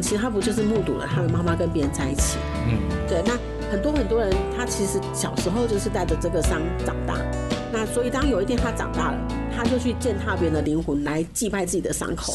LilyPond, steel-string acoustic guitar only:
\new Staff \with { instrumentName = "Steel-string acoustic guitar" } { \time 6/8 \key d \major \tempo 4. = 56 r2. | e8 d'8 g'16 a'16 d'8 a8 d'8 | e8 e'8 g'8 d'16 e'16 a8 e'8 | fis8 d'8 e'16 fis'16 d'8 b8 d'8 |
e8 cis'8 a'8 cis'8 b8 cis'8 | }